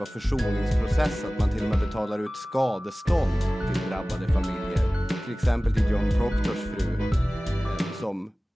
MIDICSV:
0, 0, Header, 1, 6, 480
1, 0, Start_track
1, 0, Tempo, 674157
1, 270, Time_signature, 4, 2, 24, 8
1, 5720, End_track
2, 0, Start_track
2, 0, Title_t, "Glockenspiel"
2, 0, Program_c, 0, 9
2, 279, Note_on_c, 0, 92, 103
2, 633, Note_off_c, 0, 92, 0
2, 658, Note_on_c, 0, 90, 76
2, 1205, Note_off_c, 0, 90, 0
2, 1230, Note_on_c, 0, 88, 90
2, 1588, Note_off_c, 0, 88, 0
2, 1612, Note_on_c, 0, 86, 76
2, 2162, Note_off_c, 0, 86, 0
2, 2187, Note_on_c, 0, 93, 100
2, 2547, Note_off_c, 0, 93, 0
2, 2566, Note_on_c, 0, 90, 76
2, 3119, Note_off_c, 0, 90, 0
2, 3157, Note_on_c, 0, 88, 81
2, 3512, Note_off_c, 0, 88, 0
2, 3521, Note_on_c, 0, 90, 83
2, 3741, Note_off_c, 0, 90, 0
2, 4107, Note_on_c, 0, 92, 104
2, 4466, Note_off_c, 0, 92, 0
2, 4498, Note_on_c, 0, 90, 81
2, 5046, Note_off_c, 0, 90, 0
2, 5069, Note_on_c, 0, 88, 97
2, 5427, Note_off_c, 0, 88, 0
2, 5448, Note_on_c, 0, 86, 72
2, 5720, Note_off_c, 0, 86, 0
2, 5720, End_track
3, 0, Start_track
3, 0, Title_t, "String section"
3, 0, Program_c, 1, 48
3, 264, Note_on_c, 1, 56, 102
3, 271, Note_on_c, 1, 63, 98
3, 278, Note_on_c, 1, 66, 97
3, 285, Note_on_c, 1, 71, 113
3, 1049, Note_off_c, 1, 56, 0
3, 1052, Note_off_c, 1, 63, 0
3, 1056, Note_off_c, 1, 66, 0
3, 1059, Note_off_c, 1, 71, 0
3, 1123, Note_on_c, 1, 56, 92
3, 1130, Note_on_c, 1, 63, 86
3, 1136, Note_on_c, 1, 66, 84
3, 1143, Note_on_c, 1, 71, 104
3, 1226, Note_off_c, 1, 56, 0
3, 1230, Note_off_c, 1, 63, 0
3, 1233, Note_off_c, 1, 66, 0
3, 1236, Note_off_c, 1, 71, 0
3, 2172, Note_on_c, 1, 54, 111
3, 2179, Note_on_c, 1, 61, 88
3, 2186, Note_on_c, 1, 64, 99
3, 2193, Note_on_c, 1, 69, 108
3, 2963, Note_off_c, 1, 54, 0
3, 2967, Note_off_c, 1, 61, 0
3, 2970, Note_off_c, 1, 64, 0
3, 2974, Note_off_c, 1, 69, 0
3, 3041, Note_on_c, 1, 54, 106
3, 3047, Note_on_c, 1, 61, 99
3, 3054, Note_on_c, 1, 64, 96
3, 3061, Note_on_c, 1, 69, 107
3, 3809, Note_off_c, 1, 54, 0
3, 3813, Note_off_c, 1, 61, 0
3, 3816, Note_off_c, 1, 64, 0
3, 3820, Note_off_c, 1, 69, 0
3, 4105, Note_on_c, 1, 56, 105
3, 4111, Note_on_c, 1, 63, 103
3, 4117, Note_on_c, 1, 66, 96
3, 4125, Note_on_c, 1, 71, 113
3, 4889, Note_off_c, 1, 56, 0
3, 4893, Note_off_c, 1, 63, 0
3, 4896, Note_off_c, 1, 66, 0
3, 4899, Note_off_c, 1, 71, 0
3, 4964, Note_on_c, 1, 56, 96
3, 4972, Note_on_c, 1, 63, 86
3, 4978, Note_on_c, 1, 66, 88
3, 4985, Note_on_c, 1, 71, 108
3, 5059, Note_on_c, 1, 52, 112
3, 5066, Note_on_c, 1, 64, 91
3, 5067, Note_off_c, 1, 56, 0
3, 5071, Note_off_c, 1, 63, 0
3, 5073, Note_on_c, 1, 67, 94
3, 5074, Note_off_c, 1, 66, 0
3, 5077, Note_off_c, 1, 71, 0
3, 5080, Note_on_c, 1, 74, 106
3, 5720, Note_off_c, 1, 52, 0
3, 5720, Note_off_c, 1, 64, 0
3, 5720, Note_off_c, 1, 67, 0
3, 5720, Note_off_c, 1, 74, 0
3, 5720, End_track
4, 0, Start_track
4, 0, Title_t, "Upright bass"
4, 0, Program_c, 2, 32
4, 173, Note_on_c, 2, 31, 86
4, 247, Note_off_c, 2, 31, 0
4, 273, Note_on_c, 2, 32, 98
4, 558, Note_off_c, 2, 32, 0
4, 651, Note_on_c, 2, 33, 89
4, 726, Note_off_c, 2, 33, 0
4, 993, Note_on_c, 2, 32, 90
4, 1172, Note_off_c, 2, 32, 0
4, 2191, Note_on_c, 2, 30, 106
4, 2477, Note_off_c, 2, 30, 0
4, 2574, Note_on_c, 2, 35, 90
4, 2647, Note_off_c, 2, 35, 0
4, 2913, Note_on_c, 2, 33, 94
4, 3092, Note_off_c, 2, 33, 0
4, 3391, Note_on_c, 2, 30, 93
4, 3571, Note_off_c, 2, 30, 0
4, 4014, Note_on_c, 2, 31, 88
4, 4087, Note_off_c, 2, 31, 0
4, 4112, Note_on_c, 2, 32, 100
4, 4397, Note_off_c, 2, 32, 0
4, 4494, Note_on_c, 2, 33, 92
4, 4567, Note_off_c, 2, 33, 0
4, 4833, Note_on_c, 2, 32, 90
4, 5013, Note_off_c, 2, 32, 0
4, 5070, Note_on_c, 2, 28, 99
4, 5176, Note_off_c, 2, 28, 0
4, 5314, Note_on_c, 2, 31, 95
4, 5493, Note_off_c, 2, 31, 0
4, 5720, End_track
5, 0, Start_track
5, 0, Title_t, "Muted upright bass strokes"
5, 893, Note_on_c, 9, 29, 46
5, 964, Note_off_c, 9, 29, 0
5, 2814, Note_on_c, 9, 29, 50
5, 2885, Note_off_c, 9, 29, 0
5, 3294, Note_on_c, 9, 29, 47
5, 3365, Note_off_c, 9, 29, 0
5, 4734, Note_on_c, 9, 29, 48
5, 4805, Note_off_c, 9, 29, 0
5, 5214, Note_on_c, 9, 29, 46
5, 5286, Note_off_c, 9, 29, 0
5, 5720, End_track
6, 0, Start_track
6, 0, Title_t, "Drums"
6, 40, Note_on_c, 9, 42, 71
6, 111, Note_off_c, 9, 42, 0
6, 275, Note_on_c, 9, 42, 86
6, 346, Note_off_c, 9, 42, 0
6, 508, Note_on_c, 9, 42, 72
6, 509, Note_on_c, 9, 36, 91
6, 579, Note_off_c, 9, 42, 0
6, 580, Note_off_c, 9, 36, 0
6, 649, Note_on_c, 9, 36, 91
6, 721, Note_off_c, 9, 36, 0
6, 745, Note_on_c, 9, 42, 85
6, 754, Note_on_c, 9, 38, 110
6, 816, Note_off_c, 9, 42, 0
6, 825, Note_off_c, 9, 38, 0
6, 991, Note_on_c, 9, 36, 91
6, 997, Note_on_c, 9, 42, 77
6, 1062, Note_off_c, 9, 36, 0
6, 1068, Note_off_c, 9, 42, 0
6, 1127, Note_on_c, 9, 42, 48
6, 1198, Note_off_c, 9, 42, 0
6, 1229, Note_on_c, 9, 36, 110
6, 1234, Note_on_c, 9, 38, 88
6, 1301, Note_off_c, 9, 36, 0
6, 1305, Note_off_c, 9, 38, 0
6, 2189, Note_on_c, 9, 49, 98
6, 2190, Note_on_c, 9, 36, 124
6, 2195, Note_on_c, 9, 42, 89
6, 2260, Note_off_c, 9, 49, 0
6, 2261, Note_off_c, 9, 36, 0
6, 2266, Note_off_c, 9, 42, 0
6, 2427, Note_on_c, 9, 42, 73
6, 2498, Note_off_c, 9, 42, 0
6, 2665, Note_on_c, 9, 42, 89
6, 2673, Note_on_c, 9, 38, 114
6, 2736, Note_off_c, 9, 42, 0
6, 2744, Note_off_c, 9, 38, 0
6, 2917, Note_on_c, 9, 42, 84
6, 2988, Note_off_c, 9, 42, 0
6, 3051, Note_on_c, 9, 36, 99
6, 3123, Note_off_c, 9, 36, 0
6, 3160, Note_on_c, 9, 42, 87
6, 3231, Note_off_c, 9, 42, 0
6, 3390, Note_on_c, 9, 36, 98
6, 3394, Note_on_c, 9, 38, 36
6, 3396, Note_on_c, 9, 42, 75
6, 3461, Note_off_c, 9, 36, 0
6, 3465, Note_off_c, 9, 38, 0
6, 3467, Note_off_c, 9, 42, 0
6, 3624, Note_on_c, 9, 42, 87
6, 3634, Note_on_c, 9, 38, 122
6, 3696, Note_off_c, 9, 42, 0
6, 3706, Note_off_c, 9, 38, 0
6, 3867, Note_on_c, 9, 36, 102
6, 3880, Note_on_c, 9, 42, 73
6, 3939, Note_off_c, 9, 36, 0
6, 3951, Note_off_c, 9, 42, 0
6, 4110, Note_on_c, 9, 36, 122
6, 4116, Note_on_c, 9, 42, 91
6, 4182, Note_off_c, 9, 36, 0
6, 4187, Note_off_c, 9, 42, 0
6, 4349, Note_on_c, 9, 36, 93
6, 4349, Note_on_c, 9, 42, 69
6, 4420, Note_off_c, 9, 36, 0
6, 4420, Note_off_c, 9, 42, 0
6, 4585, Note_on_c, 9, 42, 90
6, 4593, Note_on_c, 9, 38, 115
6, 4656, Note_off_c, 9, 42, 0
6, 4665, Note_off_c, 9, 38, 0
6, 4837, Note_on_c, 9, 42, 79
6, 4908, Note_off_c, 9, 42, 0
6, 5069, Note_on_c, 9, 36, 90
6, 5080, Note_on_c, 9, 42, 87
6, 5140, Note_off_c, 9, 36, 0
6, 5151, Note_off_c, 9, 42, 0
6, 5315, Note_on_c, 9, 42, 72
6, 5386, Note_off_c, 9, 42, 0
6, 5544, Note_on_c, 9, 42, 87
6, 5554, Note_on_c, 9, 38, 118
6, 5615, Note_off_c, 9, 42, 0
6, 5626, Note_off_c, 9, 38, 0
6, 5694, Note_on_c, 9, 38, 35
6, 5720, Note_off_c, 9, 38, 0
6, 5720, End_track
0, 0, End_of_file